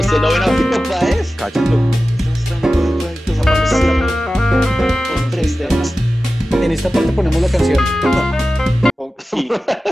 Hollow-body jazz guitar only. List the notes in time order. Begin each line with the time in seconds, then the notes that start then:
0.47 F#3 A#3 C4
1.01 D#3 G3 C#4 F4
1.55 D#3 G3 C#4 F4
2.63 D#3 G3 C#4 F4
3.71 F#3 A#3 C4
4.51 F#3 A#3 C4
4.79 F#3 A#3 C4
5.71 D#3 G3 C#4 F4
6.52 G3 C#4 F4 A#4
6.95 G3 A#3 E4
7.60 F3 C4 D#4 G#4
8.03 F3 C4 D#4 G#4
8.83 G#3 C4 D4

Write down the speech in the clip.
¿Usted no ven a Calle. Fito Páez? Cállenlo. No cuento el vuelto, Esa parte siempre es. En esta parte ponemos la canción. Sí,